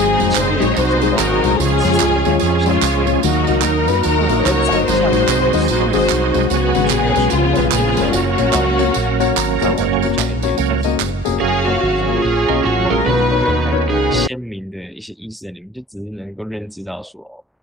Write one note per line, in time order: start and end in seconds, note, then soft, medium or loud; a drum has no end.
0.00 0.16 G#1 loud
0.00 0.56 G#2 medium
0.00 1.55 F#3 medium
0.00 0.73 C4 medium
0.00 1.56 C4 medium
0.00 0.73 D#4 medium
0.00 1.55 D#4 medium
0.00 0.32 G#4 loud
0.00 1.55 G#4 medium
0.19 0.34 F1 loud
0.19 0.29 G#3 medium
0.19 0.29 D#4 medium
0.19 0.29 F#4 medium
0.19 0.29 C5 medium
0.19 tambourine medium
0.35 0.57 F#1 loud
0.35 0.61 C5 loud
0.35 clap medium
0.35 tambourine loud
0.59 0.75 A#1 medium
0.59 0.70 G#3 medium
0.59 0.70 D#4 medium
0.59 0.70 F#4 medium
0.59 0.70 C5 medium
0.59 0.76 C#5 loud
0.59 tambourine soft
0.76 1.12 C2 loud
0.76 1.17 D#4 medium
0.76 1.16 F#4 medium
0.76 1.18 C5 loud
0.76 tambourine medium
1.02 1.12 G#3 medium
1.02 1.12 D#4 medium
1.02 1.12 F#4 medium
1.02 1.12 G#4 medium
1.02 tambourine soft
1.17 1.39 G#1 medium
1.17 1.56 D#4 medium
1.17 1.55 F#4 medium
1.17 1.58 A#4 loud
1.17 clap medium
1.17 tambourine loud
1.43 1.57 C2 medium
1.43 1.53 G#3 medium
1.43 1.53 D#4 medium
1.43 1.53 F#4 medium
1.43 1.53 C5 medium
1.43 tambourine soft
1.57 1.80 C#2 medium
1.57 2.22 C#3 medium
1.57 3.20 F3 medium
1.57 3.20 G#3 medium
1.57 2.37 C#4 medium
1.57 3.20 C#4 medium
1.57 2.37 F4 medium
1.57 1.65 G4 medium
1.57 2.39 G#4 loud
1.57 tambourine medium
1.66 3.23 G#4 medium
1.84 1.98 F2 loud
1.84 1.94 G#3 medium
1.84 1.94 C#4 medium
1.84 1.94 F4 medium
1.84 1.94 C#5 medium
1.84 tambourine soft
2.00 2.22 C#2 medium
2.00 clap loud
2.00 tambourine medium
2.25 2.39 D#2 medium
2.25 2.35 G#3 medium
2.25 2.35 C#4 medium
2.25 2.35 F4 medium
2.25 2.35 C#5 medium
2.25 tambourine medium
2.39 2.76 F2 medium
2.39 2.66 C#4 medium
2.39 2.65 F4 medium
2.39 2.64 G#4 medium
2.39 tambourine medium
2.66 2.76 G#3 medium
2.66 3.19 G#3 medium
2.66 2.76 C#4 medium
2.66 3.19 C#4 medium
2.66 3.07 F4 medium
2.66 2.76 F4 medium
2.66 2.76 C#5 medium
2.66 tambourine medium
2.82 3.17 C#2 loud
2.82 clap medium
2.82 tambourine medium
3.06 3.16 G#3 medium
3.06 3.16 C#4 medium
3.06 3.16 F4 medium
3.06 3.16 C#5 medium
3.06 tambourine medium
3.22 3.45 D#2 medium
3.22 3.85 D#3 medium
3.22 4.84 F#3 medium
3.22 4.01 A#3 medium
3.22 4.84 A#3 medium
3.22 4.01 D#4 medium
3.22 4.84 D#4 medium
3.22 3.60 F#4 medium
3.22 4.84 A#4 medium
3.22 tambourine medium
3.47 3.62 C#2 medium
3.47 3.58 A#3 medium
3.47 3.58 D#4 medium
3.47 3.58 F#4 medium
3.47 3.58 D#5 medium
3.47 tambourine soft
3.62 3.90 D#2 medium
3.62 3.88 A#4 medium
3.62 clap medium
3.62 tambourine medium
3.87 4.03 F#2 medium
3.87 3.99 A#3 medium
3.87 3.99 D#4 medium
3.87 3.99 F#4 medium
3.87 3.99 A#4 medium
3.87 4.04 B4 medium
3.87 tambourine medium
4.03 4.26 D#2 medium
4.03 4.83 D#4 medium
4.03 4.44 F#4 medium
4.03 4.42 A#4 loud
4.03 tambourine medium
4.29 4.43 A#1 loud
4.29 4.40 A#3 medium
4.29 4.40 D#4 medium
4.29 4.40 F#4 medium
4.29 4.40 A#4 medium
4.29 tambourine medium
4.44 4.67 C#2 medium
4.44 4.84 F#4 medium
4.44 4.84 A#4 medium
4.44 4.86 C#5 loud
4.44 clap medium
4.44 tambourine medium
4.70 4.84 G1 medium
4.70 4.81 A#3 medium
4.70 4.81 D#4 medium
4.70 4.81 F#4 medium
4.70 4.82 D#5 medium
4.70 tambourine medium
4.85 5.08 G#1 medium
4.85 5.49 G#2 medium
4.85 6.47 F#3 medium
4.85 6.47 C4 medium
4.85 5.64 D#4 medium
4.85 6.47 D#4 medium
4.85 5.64 F#4 medium
4.85 6.47 G#4 medium
4.85 5.63 C5 loud
4.85 tambourine medium
5.12 5.25 A#1 loud
5.12 5.22 G#3 medium
5.12 5.22 D#4 medium
5.12 5.22 F#4 medium
5.12 5.22 C5 medium
5.12 tambourine medium
5.28 5.49 C2 loud
5.28 clap medium
5.28 tambourine medium
5.53 5.67 D#2 medium
5.53 5.63 G#3 medium
5.53 5.63 D#4 medium
5.53 5.63 F#4 medium
5.53 5.63 D#5 medium
5.53 tambourine medium
5.68 5.90 A#1 medium
5.68 5.91 D#4 medium
5.68 5.91 F#4 medium
5.68 5.90 C5 loud
5.68 tambourine medium
5.91 6.08 G#1 medium
5.91 6.03 G#3 medium
5.91 6.46 D#4 medium
5.91 6.03 D#4 medium
5.91 6.46 F#4 medium
5.91 6.03 F#4 medium
5.91 6.03 G#4 medium
5.91 6.30 C5 loud
5.91 tambourine medium
6.09 6.31 C2 medium
6.09 clap medium
6.09 tambourine medium
6.34 6.48 C2 medium
6.34 6.44 G#3 medium
6.34 6.44 D#4 medium
6.34 6.44 F#4 medium
6.34 6.44 C5 medium
6.34 tambourine medium
6.48 6.71 C#2 medium
6.48 7.12 C#3 medium
6.48 7.30 F#3 medium
6.48 6.90 B3 medium
6.48 7.29 B3 medium
6.48 7.28 C#4 medium
6.48 6.87 F#4 loud
6.48 6.56 F#4 medium
6.48 tambourine medium
6.55 7.29 G#4 medium
6.75 6.89 G#1 medium
6.75 6.85 G#3 medium
6.75 6.85 C#4 medium
6.75 6.85 F#4 medium
6.75 6.85 B4 medium
6.75 tambourine soft
6.90 7.12 A#1 medium
6.90 7.29 B3 medium
6.90 7.31 G#4 loud
6.90 clap medium
6.90 tambourine medium
7.16 7.29 B1 medium
7.16 7.26 G#3 medium
7.16 7.26 C#4 medium
7.16 7.26 F#4 medium
7.16 7.26 B4 medium
7.16 tambourine medium
7.29 7.53 C#2 medium
7.29 7.94 C#3 medium
7.29 8.11 F3 medium
7.29 8.10 G#3 medium
7.29 8.11 B3 medium
7.29 7.71 B3 medium
7.29 8.10 C#4 medium
7.29 7.70 F4 medium
7.29 8.11 G#4 medium
7.29 tambourine medium
7.55 7.71 B1 medium
7.55 7.66 G#3 medium
7.55 7.66 C#4 medium
7.55 7.66 F4 medium
7.55 7.67 B4 medium
7.55 tambourine soft
7.71 7.94 A#1 medium
7.71 8.10 B3 medium
7.71 8.10 F4 medium
7.71 8.10 G#4 medium
7.71 clap medium
7.71 tambourine medium
7.97 8.11 F1 medium
7.97 8.07 G#3 medium
7.97 8.07 C#4 medium
7.97 8.07 F4 medium
7.97 8.07 A#4 medium
7.97 tambourine medium
8.11 8.35 F#1 loud
8.11 9.73 F#3 medium
8.11 9.73 A#3 medium
8.11 9.57 A#3 medium
8.11 9.73 C#4 medium
8.11 9.57 C#4 medium
8.11 9.60 F#4 medium
8.11 9.73 A#4 medium
8.11 tambourine loud
8.38 8.52 A#1 medium
8.38 8.48 A#3 medium
8.38 8.48 C#4 medium
8.38 8.48 F#4 medium
8.38 8.48 C#5 medium
8.38 tambourine medium
8.53 8.89 C#2 loud
8.53 clap medium
8.53 tambourine loud
8.79 8.89 A#3 medium
8.79 8.89 C#4 medium
8.79 8.89 F#4 medium
8.79 8.89 C#5 medium
8.79 tambourine medium
8.94 9.30 A#1 medium
8.94 tambourine medium
9.20 9.30 A#3 medium
9.20 9.30 C#4 medium
9.20 9.30 F#4 medium
9.20 9.30 C#5 medium
9.20 9.35 F#5 medium
9.20 tambourine soft
9.37 9.58 G#1 medium
9.37 9.74 A#5 medium
9.37 clap loud
9.37 tambourine medium
9.61 9.75 F1 medium
9.61 9.71 A#3 medium
9.61 9.72 C#4 medium
9.61 9.71 F#4 medium
9.61 9.71 C#5 medium
9.61 tambourine medium
9.78 10.13 F#1 medium
9.78 10.08 F#3 medium
9.78 10.07 A#3 soft
9.78 10.08 C#4 medium
9.78 tambourine medium
10.02 10.08 A#3 medium
10.02 10.08 C#4 medium
10.02 10.08 F#4 medium
10.02 10.07 C#5 medium
10.02 tambourine soft
10.10 10.21 A#3 medium
10.10 10.21 C#4 medium
10.10 10.21 F#4 medium
10.10 10.21 C#5 medium
10.18 10.53 A#1 medium
10.18 clap medium
10.18 tambourine medium
10.42 10.53 A#3 medium
10.42 10.53 C#4 medium
10.42 10.53 F#4 medium
10.42 10.53 C#5 medium
10.42 tambourine medium
10.57 10.94 C#2 medium
10.57 10.81 F#3 soft
10.57 10.81 A#3 soft
10.57 10.81 C#4 soft
10.57 tambourine medium
10.83 10.94 A#3 medium
10.83 10.95 C#4 medium
10.83 10.95 F#4 medium
10.83 10.94 D#5 medium
10.83 tambourine soft
11.00 11.21 F#1 medium
11.00 clap medium
11.00 tambourine medium
11.25 11.40 F1 medium
11.25 11.35 A#3 medium
11.25 11.35 C#4 medium
11.25 11.35 F#4 medium
11.25 11.35 G#4 medium
11.25 tambourine medium
11.39 11.76 F#1 medium
11.39 13.02 F#3 medium
11.39 13.02 C#4 medium
11.39 12.04 C#4 medium
11.39 11.64 G#4 medium
11.39 13.02 A#4 medium
11.39 13.02 F5 medium
11.39 12.19 F5 medium
11.65 11.77 A#3 medium
11.65 11.76 F4 medium
11.65 11.80 F#4 medium
11.65 11.76 F#4 medium
11.65 11.77 C#5 medium
11.81 12.18 G#1 medium
11.81 12.20 F#4 medium
11.81 12.05 F#4 medium
12.06 12.18 A#3 medium
12.06 12.85 C#4 medium
12.06 12.85 F4 medium
12.06 12.18 F4 medium
12.06 12.17 F#4 medium
12.06 12.60 G#4 medium
12.06 12.18 A#4 medium
12.22 12.45 A#1 loud
12.22 12.65 G#4 medium
12.49 12.62 B1 medium
12.49 12.59 A#3 medium
12.49 12.64 C#4 medium
12.49 12.59 F4 medium
12.49 12.59 F#4 medium
12.49 12.64 A#4 medium
12.49 12.59 D#5 medium
12.64 12.86 A1 medium
12.64 12.90 F#4 medium
12.64 12.88 F#4 medium
12.64 12.89 G#4 medium
12.90 13.04 A#1 medium
12.90 13.29 G#3 medium
12.90 13.01 A#3 medium
12.90 13.29 F4 medium
12.90 13.01 F4 medium
12.90 13.01 F#4 medium
12.90 13.00 G#4 medium
12.90 12.95 A#4 medium
12.90 13.07 A#4 loud
13.06 13.41 B1 medium
13.06 13.69 B2 medium
13.06 13.12 D3 medium
13.06 13.87 B3 medium
13.06 13.87 C#4 medium
13.06 13.85 D#4 medium
13.06 13.85 F#4 medium
13.06 13.87 B4 medium
13.06 13.68 B4 medium
13.06 13.72 B4 loud
13.12 13.88 D#3 medium
13.31 13.41 B3 medium
13.31 13.41 D#4 medium
13.31 13.41 A#4 medium
13.31 13.41 C#5 medium
13.48 13.89 D#2 medium
13.72 13.82 B3 medium
13.72 13.82 D#4 medium
13.72 13.82 A#4 medium
13.72 13.82 C#5 medium
13.89 14.10 C#2 loud
13.89 14.28 C#3 medium
13.89 14.28 D#3 medium
13.89 14.28 B3 soft
13.89 14.28 B3 medium
13.89 14.28 C#4 soft
13.89 14.28 D#4 medium
13.89 13.95 F4 medium
13.89 14.27 G#4 medium
13.94 14.28 F#4 medium
14.13 14.27 A#1 medium
14.13 14.24 B3 medium
14.13 14.24 D#4 medium
14.13 14.24 F#4 medium
14.13 14.24 C#5 medium